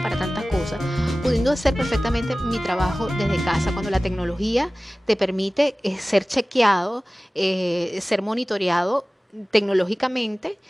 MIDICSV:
0, 0, Header, 1, 7, 480
1, 0, Start_track
1, 0, Tempo, 574163
1, 1617, Time_signature, 4, 2, 24, 8
1, 8545, End_track
2, 0, Start_track
2, 0, Title_t, "Tenor saxophone"
2, 0, Program_c, 0, 66
2, 0, Note_on_c, 0, 65, 94
2, 100, Note_on_c, 0, 63, 85
2, 112, Note_off_c, 0, 65, 0
2, 334, Note_on_c, 0, 58, 76
2, 347, Note_off_c, 0, 63, 0
2, 418, Note_off_c, 0, 58, 0
2, 423, Note_on_c, 0, 56, 78
2, 648, Note_off_c, 0, 56, 0
2, 654, Note_on_c, 0, 53, 93
2, 1121, Note_off_c, 0, 53, 0
2, 1466, Note_on_c, 0, 70, 85
2, 1626, Note_on_c, 0, 68, 73
2, 1638, Note_off_c, 0, 70, 0
2, 1782, Note_on_c, 0, 70, 81
2, 1794, Note_off_c, 0, 68, 0
2, 1939, Note_on_c, 0, 68, 81
2, 1952, Note_off_c, 0, 70, 0
2, 2124, Note_on_c, 0, 65, 78
2, 2137, Note_off_c, 0, 68, 0
2, 2279, Note_on_c, 0, 64, 69
2, 2292, Note_off_c, 0, 65, 0
2, 2443, Note_on_c, 0, 63, 75
2, 2456, Note_off_c, 0, 64, 0
2, 2584, Note_on_c, 0, 65, 82
2, 2597, Note_off_c, 0, 63, 0
2, 2735, Note_off_c, 0, 65, 0
2, 2749, Note_on_c, 0, 65, 89
2, 3208, Note_off_c, 0, 65, 0
2, 8545, End_track
3, 0, Start_track
3, 0, Title_t, "Clean electric guitar"
3, 0, Program_c, 1, 27
3, 0, Note_on_c, 1, 48, 73
3, 133, Note_off_c, 1, 48, 0
3, 198, Note_on_c, 1, 53, 69
3, 376, Note_off_c, 1, 53, 0
3, 432, Note_on_c, 1, 51, 72
3, 612, Note_off_c, 1, 51, 0
3, 670, Note_on_c, 1, 49, 77
3, 850, Note_off_c, 1, 49, 0
3, 915, Note_on_c, 1, 51, 73
3, 1093, Note_off_c, 1, 51, 0
3, 1158, Note_on_c, 1, 53, 78
3, 1335, Note_off_c, 1, 53, 0
3, 1395, Note_on_c, 1, 53, 73
3, 1572, Note_off_c, 1, 53, 0
3, 1623, Note_on_c, 1, 51, 84
3, 1805, Note_off_c, 1, 51, 0
3, 1856, Note_on_c, 1, 48, 71
3, 2040, Note_off_c, 1, 48, 0
3, 2334, Note_on_c, 1, 51, 67
3, 2520, Note_off_c, 1, 51, 0
3, 2571, Note_on_c, 1, 49, 73
3, 2758, Note_off_c, 1, 49, 0
3, 2822, Note_on_c, 1, 51, 72
3, 3004, Note_off_c, 1, 51, 0
3, 3053, Note_on_c, 1, 53, 77
3, 3239, Note_off_c, 1, 53, 0
3, 3300, Note_on_c, 1, 46, 69
3, 3587, Note_off_c, 1, 46, 0
3, 8545, End_track
4, 0, Start_track
4, 0, Title_t, "Fingered electric bass"
4, 0, Program_c, 2, 33
4, 107, Note_on_c, 2, 29, 84
4, 278, Note_off_c, 2, 29, 0
4, 432, Note_on_c, 2, 29, 77
4, 713, Note_off_c, 2, 29, 0
4, 815, Note_on_c, 2, 39, 83
4, 990, Note_off_c, 2, 39, 0
4, 1055, Note_on_c, 2, 39, 87
4, 1128, Note_off_c, 2, 39, 0
4, 1384, Note_on_c, 2, 29, 74
4, 1565, Note_off_c, 2, 29, 0
4, 1752, Note_on_c, 2, 29, 71
4, 1833, Note_off_c, 2, 29, 0
4, 2005, Note_on_c, 2, 29, 81
4, 2183, Note_off_c, 2, 29, 0
4, 2344, Note_on_c, 2, 29, 72
4, 2626, Note_off_c, 2, 29, 0
4, 2716, Note_on_c, 2, 39, 76
4, 2897, Note_off_c, 2, 39, 0
4, 2951, Note_on_c, 2, 39, 76
4, 3032, Note_off_c, 2, 39, 0
4, 3299, Note_on_c, 2, 34, 75
4, 6679, Note_off_c, 2, 34, 0
4, 8545, End_track
5, 0, Start_track
5, 0, Title_t, "Muted clean electric guitar strokes"
5, 2096, Note_on_c, 9, 29, 65
5, 2180, Note_off_c, 9, 29, 0
5, 8545, End_track
6, 0, Start_track
6, 0, Title_t, "Muted fingered electric bass strokes"
6, 1296, Note_on_c, 9, 29, 34
6, 1379, Note_off_c, 9, 29, 0
6, 3198, Note_on_c, 9, 29, 35
6, 3282, Note_off_c, 9, 29, 0
6, 8545, End_track
7, 0, Start_track
7, 0, Title_t, "Drums"
7, 83, Note_on_c, 9, 42, 33
7, 85, Note_on_c, 9, 38, 25
7, 166, Note_off_c, 9, 42, 0
7, 169, Note_off_c, 9, 38, 0
7, 191, Note_on_c, 9, 42, 71
7, 274, Note_off_c, 9, 42, 0
7, 326, Note_on_c, 9, 42, 29
7, 409, Note_off_c, 9, 42, 0
7, 429, Note_on_c, 9, 36, 62
7, 431, Note_on_c, 9, 46, 62
7, 513, Note_off_c, 9, 36, 0
7, 515, Note_off_c, 9, 46, 0
7, 566, Note_on_c, 9, 42, 31
7, 649, Note_off_c, 9, 42, 0
7, 672, Note_on_c, 9, 42, 66
7, 674, Note_on_c, 9, 38, 27
7, 755, Note_off_c, 9, 42, 0
7, 758, Note_off_c, 9, 38, 0
7, 799, Note_on_c, 9, 42, 30
7, 882, Note_off_c, 9, 42, 0
7, 898, Note_on_c, 9, 42, 51
7, 901, Note_on_c, 9, 38, 66
7, 982, Note_off_c, 9, 42, 0
7, 985, Note_off_c, 9, 38, 0
7, 1029, Note_on_c, 9, 42, 30
7, 1031, Note_on_c, 9, 38, 62
7, 1112, Note_off_c, 9, 42, 0
7, 1115, Note_off_c, 9, 38, 0
7, 1133, Note_on_c, 9, 42, 65
7, 1135, Note_on_c, 9, 38, 27
7, 1141, Note_on_c, 9, 36, 60
7, 1216, Note_off_c, 9, 42, 0
7, 1219, Note_off_c, 9, 38, 0
7, 1224, Note_off_c, 9, 36, 0
7, 1269, Note_on_c, 9, 42, 30
7, 1353, Note_off_c, 9, 42, 0
7, 1382, Note_on_c, 9, 36, 62
7, 1382, Note_on_c, 9, 42, 46
7, 1466, Note_off_c, 9, 36, 0
7, 1466, Note_off_c, 9, 42, 0
7, 1511, Note_on_c, 9, 42, 33
7, 1514, Note_on_c, 9, 38, 72
7, 1595, Note_off_c, 9, 42, 0
7, 1598, Note_off_c, 9, 38, 0
7, 1620, Note_on_c, 9, 42, 65
7, 1622, Note_on_c, 9, 36, 77
7, 1703, Note_off_c, 9, 42, 0
7, 1706, Note_off_c, 9, 36, 0
7, 1751, Note_on_c, 9, 42, 29
7, 1754, Note_on_c, 9, 36, 62
7, 1834, Note_off_c, 9, 42, 0
7, 1837, Note_off_c, 9, 36, 0
7, 1860, Note_on_c, 9, 42, 41
7, 1944, Note_off_c, 9, 42, 0
7, 1992, Note_on_c, 9, 42, 28
7, 2076, Note_off_c, 9, 42, 0
7, 2099, Note_on_c, 9, 42, 67
7, 2183, Note_off_c, 9, 42, 0
7, 2231, Note_on_c, 9, 42, 26
7, 2315, Note_off_c, 9, 42, 0
7, 2337, Note_on_c, 9, 46, 57
7, 2340, Note_on_c, 9, 36, 58
7, 2421, Note_off_c, 9, 46, 0
7, 2423, Note_off_c, 9, 36, 0
7, 2472, Note_on_c, 9, 42, 27
7, 2556, Note_off_c, 9, 42, 0
7, 2582, Note_on_c, 9, 42, 62
7, 2666, Note_off_c, 9, 42, 0
7, 2818, Note_on_c, 9, 42, 45
7, 2821, Note_on_c, 9, 38, 64
7, 2902, Note_off_c, 9, 42, 0
7, 2904, Note_off_c, 9, 38, 0
7, 2951, Note_on_c, 9, 38, 62
7, 3035, Note_off_c, 9, 38, 0
7, 3057, Note_on_c, 9, 36, 61
7, 3059, Note_on_c, 9, 38, 43
7, 3141, Note_off_c, 9, 36, 0
7, 3143, Note_off_c, 9, 38, 0
7, 3193, Note_on_c, 9, 38, 46
7, 3277, Note_off_c, 9, 38, 0
7, 3298, Note_on_c, 9, 36, 73
7, 3299, Note_on_c, 9, 49, 60
7, 3382, Note_off_c, 9, 36, 0
7, 3383, Note_off_c, 9, 49, 0
7, 8545, End_track
0, 0, End_of_file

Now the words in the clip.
para tantas cosas, pudiendo hacer perfectamente mi trabajo desde casa, cuando la tecnología te permite eh, ser chequeado, eh, ser monitoreado tecnológicamente,